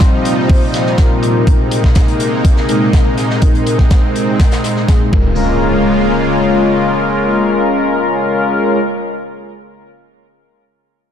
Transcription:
Already playing: A#2 C3 F3 G3 C4 D#4 F4 C5
0.00 kick, snare, closed hi-hat
0.25 closed hi-hat, open hi-hat
0.50 kick, open hi-hat
0.74 snare, closed hi-hat, open hi-hat
0.87 snare
0.98 A#2 G3 C4 F4 A#4, kick, snare, closed hi-hat
1.23 closed hi-hat, open hi-hat
1.47 A#2 G#3 A#3 C4 D#4 A#4, kick, closed hi-hat
1.71 closed hi-hat, open hi-hat
1.84 kick, snare
1.95 kick, snare, closed hi-hat
2.08 closed hi-hat
2.20 closed hi-hat, open hi-hat
2.45 kick, closed hi-hat
2.57 snare
2.69 A#2 G#3 C4 D#4 A#4, closed hi-hat, open hi-hat
2.93 kick, snare, closed hi-hat
3.18 snare, closed hi-hat, open hi-hat
3.30 snare
3.42 A#2 G#3 C4 D#4 A#4, kick, closed hi-hat
3.55 closed hi-hat
3.67 closed hi-hat, open hi-hat
3.79 kick, snare
3.91 kick, snare, closed hi-hat
4.15 closed hi-hat, open hi-hat
4.40 kick, snare, closed hi-hat
4.52 snare, closed hi-hat
4.64 snare, closed hi-hat, open hi-hat
4.76 snare
4.88 A#2 G#3 C4 D#4 G#4, kick, snare, closed hi-hat
5.13 C#3 G#3 A#3 C#4 F4 A#4, kick, crash, impact

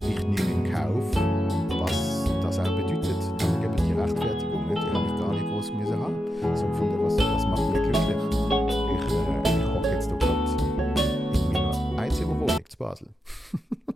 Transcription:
Already playing: G#4
0.00 F#2 F#3 G#3 B3 F#4, kick, tambourine, shaker
0.37 E2 F#2 B2 F#3 G#3 B3 F#4, finger snap, tambourine, shaker
0.75 G#2 F#3 G#3 B3 F#4, shaker
0.95 F#3 G#3 B3 F#4
1.12 F#2 C#3 E3 A3 C#4 F#4 A4, kick, tambourine, shaker
1.50 E3 A3 C#4, tambourine, shaker
1.55 F#4
1.69 E2 A3 C#4 F#4 B4, shaker
1.73 E3
1.87 F#2 C#3 E3 A3 C#4 F#4 C#5, finger snap, tambourine, shaker
2.25 F#2 E3 A3, kick, tambourine, shaker
2.29 C#4 F#4
2.64 A4, shaker
2.82 E3 A3 C#4 F#4
3.01 F#2 E3 A3 C#4 F#4, tambourine, shaker
3.21 shaker
3.39 F#2 A2 C#3 E3 A3 C#4 F#4, finger snap, tambourine, shaker
3.77 E2 E3 G#3 B3 G#4, kick, tambourine, shaker
3.95 E3 G#3 B3 G#4
4.14 E2 B2 E3 G#3 B3 G#4
4.22 G#4
4.52 E3 G#3 B3 G#4
4.70 E3 G#3 B3 G#4
4.76 A4
4.91 E2 B2 E3 G#3 B3 G#4
4.95 B4
5.28 E3 G#3 B3 G#4
5.33 G#4
5.86 E3 G#3 B3 G#4
6.04 E3 G#3 B3 G#4
6.42 E2 B2 E3 G#3 B3 G#4
6.78 E3 G#3 B3 G#4
6.98 E3 G#3 B3 G#4
7.18 A1 A2 E3 C#4 A4 B4, kick, tambourine, shaker
7.55 E3 G#3 C#4 G#4, tambourine, shaker
7.72 G#1 C#4 G#4 C#5, shaker
7.76 G#3
7.92 A2 E3 G#3 C#4 G#4 C#5 E5, snare, tambourine, shaker
8.31 A1, kick, tambourine, shaker
8.50 G#3 C#4 G#4 C#5 F#5
8.69 B4, tambourine, shaker
8.88 G#3 C#4 G#4
9.07 A1 E3 G#3 C#4 G#4, tambourine, shaker
9.26 G#3 C#4 G#4
9.44 B1 A2 E3 C#4 A4 E5, snare, tambourine, shaker
9.82 A1 E3 G#3 C#4 G#4 C#5, tambourine, shaker
10.02 shaker
10.21 D2 D3 A3 B3 F#4 A4 B4, kick, tambourine, shaker
10.58 D3 A3 B3 F#4, kick, tambourine, shaker
10.78 C#2 A3 B3 F#4 C#5
10.96 D3 A3 B3 F#4 C#5 D5, snare, tambourine, shaker
11.33 D2, kick, tambourine, shaker
11.53 A3 B3 F#4 C#5 F#5, shaker
11.73 B4, tambourine, shaker
11.91 A3 B3 F#4
12.10 D2 D3 A3 B3 F#4, kick, tambourine, shaker
12.29 A3 B3 F#4
12.47 E2 D3 A3 B3 F#4 A4 E5, snare, tambourine, shaker

